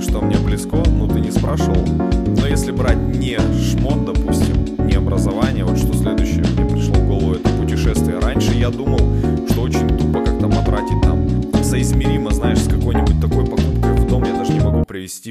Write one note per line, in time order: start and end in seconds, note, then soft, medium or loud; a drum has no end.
0.00 0.18 F#3 medium
0.00 0.18 A#3 medium
0.00 0.18 C#4 medium
0.00 0.18 F4 medium
0.08 muted fingered electric bass stroke soft
0.08 kick medium
0.08 hi-hat pedal medium
0.08 ride medium
0.22 0.32 G#2 medium
0.22 0.67 F#3 medium
0.22 0.67 A#3 medium
0.22 0.68 C#4 medium
0.22 0.68 G#4 medium
0.33 0.54 G#1 loud
0.33 snare loud
0.33 hi-hat pedal medium
0.33 ride medium
0.48 kick medium
0.48 snare soft
0.59 hi-hat pedal medium
0.59 ride medium
0.73 0.82 G#1 medium
0.73 1.06 F#3 medium
0.73 1.06 A#3 medium
0.73 1.07 C#4 medium
0.73 1.07 D#4 medium
0.73 snare soft
0.85 1.05 G#1 medium
0.85 kick loud
0.85 hi-hat pedal medium
0.85 ride medium
1.09 1.22 D#2 medium
1.09 1.56 F#3 medium
1.09 1.56 A#3 medium
1.09 1.56 C#4 medium
1.09 1.56 F4 medium
1.09 hi-hat pedal medium
1.09 ride medium
1.24 muted fingered electric bass stroke soft
1.24 snare soft
1.24 ride medium
1.35 1.47 G#1 medium
1.35 snare loud
1.35 hi-hat pedal medium
1.35 ride medium
1.49 1.79 D#2 medium
1.60 1.95 F#3 medium
1.60 1.95 A#3 medium
1.60 1.96 C#4 medium
1.60 1.96 F4 loud
1.60 hi-hat pedal medium
1.60 ride medium
1.75 kick medium
1.75 snare soft
1.86 1.97 D#2 medium
1.86 hi-hat pedal medium
1.86 ride medium
2.00 2.45 F#3 medium
2.00 2.45 A#3 medium
2.00 2.45 C#4 medium
2.00 2.45 F4 medium
2.11 muted fingered electric bass stroke soft
2.11 kick medium
2.11 hi-hat pedal medium
2.11 ride medium
2.26 2.35 G#2 medium
2.26 ride medium
2.37 2.58 G#1 medium
2.37 snare loud
2.37 hi-hat pedal medium
2.37 ride medium
2.50 2.84 F#3 medium
2.50 2.84 A#3 medium
2.50 2.84 C#4 medium
2.50 2.84 G#4 medium
2.50 kick medium
2.63 hi-hat pedal medium
2.63 ride medium
2.77 2.86 G#1 medium
2.77 snare soft
2.77 ride medium
2.87 3.09 E1 medium
2.87 3.33 A3 medium
2.87 3.33 C#4 medium
2.87 3.34 D4 medium
2.87 3.34 F#4 medium
2.87 kick loud
2.87 hi-hat pedal medium
2.87 ride medium
3.13 3.24 B1 medium
3.13 hi-hat pedal medium
3.13 ride medium
3.27 snare soft
3.27 ride medium
3.38 3.50 E1 medium
3.38 3.84 A3 medium
3.38 3.84 C#4 medium
3.38 3.84 D4 medium
3.38 3.84 E4 loud
3.38 snare loud
3.38 hi-hat pedal medium
3.38 ride medium
3.52 3.82 B1 medium
3.64 hi-hat pedal medium
3.64 ride medium
3.78 kick medium
3.78 snare soft
3.89 4.00 B1 medium
3.89 4.24 A3 medium
3.89 4.24 C#4 medium
3.89 4.24 D4 medium
3.89 4.25 A4 medium
3.89 hi-hat pedal medium
3.89 ride medium
4.15 muted fingered electric bass stroke soft
4.15 kick medium
4.15 hi-hat pedal medium
4.15 ride medium
4.28 4.38 E2 medium
4.28 4.73 A3 medium
4.28 4.73 C#4 medium
4.28 4.73 D4 medium
4.28 4.74 F#4 medium
4.40 4.61 E1 loud
4.40 snare loud
4.40 hi-hat pedal medium
4.40 ride medium
4.54 kick medium
4.66 hi-hat pedal medium
4.66 ride medium
4.79 4.88 E1 medium
4.79 5.12 A3 medium
4.79 5.12 C#4 medium
4.79 5.13 D4 medium
4.79 5.13 F#4 medium
4.91 5.12 E1 medium
4.91 kick loud
4.91 hi-hat pedal medium
4.91 ride medium
5.15 5.27 B1 medium
5.15 5.62 A3 medium
5.15 5.62 C#4 medium
5.15 5.62 D4 medium
5.15 5.62 E4 medium
5.15 hi-hat pedal medium
5.15 ride medium
5.31 snare soft
5.31 ride medium
5.41 5.53 E1 medium
5.41 snare loud
5.41 hi-hat pedal medium
5.41 ride medium
5.55 5.86 B1 medium
5.67 6.02 A3 medium
5.67 6.02 C#4 medium
5.67 6.02 D4 medium
5.67 6.03 F#4 medium
5.67 hi-hat pedal medium
5.67 ride medium
5.81 kick medium
5.93 6.04 B1 loud
5.93 hi-hat pedal medium
5.93 ride medium
6.06 6.52 A3 medium
6.06 6.52 C#4 medium
6.06 6.52 D4 medium
6.06 6.52 E4 medium
6.18 muted fingered electric bass stroke soft
6.18 kick medium
6.18 hi-hat pedal medium
6.18 ride medium
6.31 6.41 E2 medium
6.31 ride medium
6.43 6.66 B1 medium
6.43 snare loud
6.43 hi-hat pedal medium
6.43 ride medium
6.57 6.91 A3 medium
6.57 6.91 C#4 medium
6.57 6.91 D4 medium
6.57 6.91 G#4 medium
6.57 kick medium
6.68 6.92 A1 medium
6.68 hi-hat pedal medium
6.68 ride medium
6.83 snare soft
6.83 ride medium
6.94 7.15 G#1 medium
6.94 7.40 A#3 medium
6.94 7.41 C#4 medium
6.94 7.41 F4 medium
6.94 7.41 F#4 medium
6.94 kick loud
6.94 hi-hat pedal medium
6.94 ride medium
7.20 7.31 D#2 medium
7.20 snare soft
7.20 hi-hat pedal medium
7.20 ride medium
7.34 muted fingered electric bass stroke soft
7.34 snare soft
7.34 ride medium
7.45 7.56 G#1 medium
7.45 7.91 A#3 medium
7.45 7.91 C#4 medium
7.45 7.91 F4 medium
7.45 7.92 F#4 loud
7.45 snare loud
7.45 hi-hat pedal medium
7.45 ride medium
7.59 7.89 D#2 medium
7.71 hi-hat pedal medium
7.71 ride medium
7.84 kick medium
7.84 snare soft
7.95 8.08 D#2 medium
7.95 8.31 A#3 medium
7.95 8.31 C#4 medium
7.95 8.31 F4 medium
7.95 8.31 G#4 medium
7.95 hi-hat pedal medium
7.95 ride medium
8.21 muted fingered electric bass stroke soft
8.21 kick medium
8.21 hi-hat pedal medium
8.21 ride medium
8.35 8.45 G#2 medium
8.35 8.81 A#3 medium
8.35 8.81 C#4 medium
8.35 8.81 F4 medium
8.35 8.81 F#4 medium
8.47 8.68 G#1 medium
8.47 snare loud
8.47 hi-hat pedal medium
8.47 ride medium
8.61 kick medium
8.61 snare soft
8.73 hi-hat pedal medium
8.73 ride medium
8.86 8.96 G#1 medium
8.86 9.20 A#3 medium
8.86 9.20 C#4 medium
8.86 9.20 F4 medium
8.86 9.20 G#4 medium
8.98 9.19 G#1 medium
8.98 kick loud
8.98 hi-hat pedal medium
8.98 ride medium
9.23 9.35 D#2 medium
9.23 9.70 A#3 medium
9.23 9.70 C#4 medium
9.23 9.70 F4 medium
9.23 9.70 F#4 medium
9.23 hi-hat pedal medium
9.23 ride medium
9.37 muted fingered electric bass stroke soft
9.37 ride medium
9.49 9.61 G#1 medium
9.49 snare loud
9.49 hi-hat pedal medium
9.49 ride medium
9.63 9.93 D#2 medium
9.74 10.10 A#3 medium
9.74 10.10 C#4 medium
9.74 10.10 F4 medium
9.74 10.10 F#4 loud
9.74 snare soft
9.74 hi-hat pedal medium
9.74 ride medium
9.89 kick medium
10.00 10.12 D#2 medium
10.00 hi-hat pedal medium
10.00 ride medium
10.14 10.59 A#3 medium
10.14 10.60 C#4 medium
10.14 10.60 F4 medium
10.14 10.60 G#4 medium
10.26 muted fingered electric bass stroke soft
10.26 kick medium
10.26 hi-hat pedal medium
10.26 ride medium
10.40 10.49 G#2 medium
10.40 ride medium
10.50 10.72 G#1 loud
10.50 10.75 F5 medium
10.50 snare loud
10.50 hi-hat pedal medium
10.50 ride medium
10.65 10.99 A#3 medium
10.65 10.99 C#4 medium
10.65 10.99 F4 medium
10.65 10.99 F#4 medium
10.65 kick medium
10.77 11.01 A#5 medium
10.77 hi-hat pedal medium
10.77 ride medium
10.90 11.00 G#1 medium
10.90 ride medium
11.02 11.23 E1 medium
11.02 11.49 A3 medium
11.02 11.49 C#4 medium
11.02 11.49 D4 medium
11.02 11.49 F#4 medium
11.02 kick loud
11.02 hi-hat pedal medium
11.02 ride medium
11.27 11.39 B1 medium
11.27 hi-hat pedal medium
11.27 ride medium
11.42 muted fingered electric bass stroke soft
11.42 ride medium
11.53 11.65 E1 medium
11.53 12.00 A3 medium
11.53 12.00 C#4 medium
11.53 12.00 D4 medium
11.53 12.00 G#4 medium
11.53 snare loud
11.53 hi-hat pedal medium
11.53 ride medium
11.67 11.98 B1 medium
11.79 snare soft
11.79 hi-hat pedal medium
11.79 ride medium
11.93 kick medium
12.04 12.16 B1 loud
12.04 12.40 A3 medium
12.04 12.40 C#4 medium
12.04 12.40 D4 medium
12.04 12.40 G#4 medium
12.04 hi-hat pedal medium
12.04 ride medium
12.30 muted fingered electric bass stroke soft
12.30 kick medium
12.30 hi-hat pedal medium
12.30 ride medium
12.44 12.53 E2 medium
12.44 12.89 A3 medium
12.44 12.89 C#4 medium
12.44 12.89 D4 medium
12.44 12.90 F#4 loud
12.55 12.95 E1 medium
12.55 snare loud
12.55 hi-hat pedal medium
12.55 ride medium
12.70 kick medium
12.81 hi-hat pedal medium
12.81 ride medium
12.94 13.04 C#2 medium
12.94 13.06 A3 medium
12.94 13.06 C#4 medium
12.94 13.06 D4 medium
12.94 13.06 G#4 medium
13.06 13.28 D#2 medium
13.06 kick loud
13.06 hi-hat pedal medium
13.06 ride medium
13.31 13.43 A#1 medium
13.31 13.78 A#3 medium
13.31 13.78 C#4 medium
13.31 13.78 F4 medium
13.31 13.78 G4 medium
13.31 hi-hat pedal medium
13.31 ride medium
13.46 ride medium
13.57 13.69 D#2 medium
13.57 snare loud
13.57 hi-hat pedal medium
13.57 ride medium
13.72 14.02 A#1 medium
13.83 14.18 A#3 medium
13.83 14.18 C#4 medium
13.83 14.19 F4 medium
13.83 14.19 G4 loud
13.83 snare soft
13.83 hi-hat pedal medium
13.83 ride medium
13.97 kick medium
14.08 14.21 A#1 medium
14.08 hi-hat pedal medium
14.08 high tom medium
14.22 14.68 A#3 medium
14.22 14.68 C#4 medium
14.22 14.68 F4 medium
14.22 14.68 G4 medium
14.22 snare medium
14.34 14.58 G5 medium
14.34 muted fingered electric bass stroke soft
14.34 hi-hat pedal medium
14.49 14.58 D#3 medium
14.49 snare medium
14.59 14.84 D#2 medium
14.59 14.84 D#5 medium
14.59 hi-hat pedal medium
14.59 mid tom medium
14.73 14.84 A#3 medium
14.73 14.84 C#4 medium
14.73 14.84 F4 medium
14.73 14.84 A#4 medium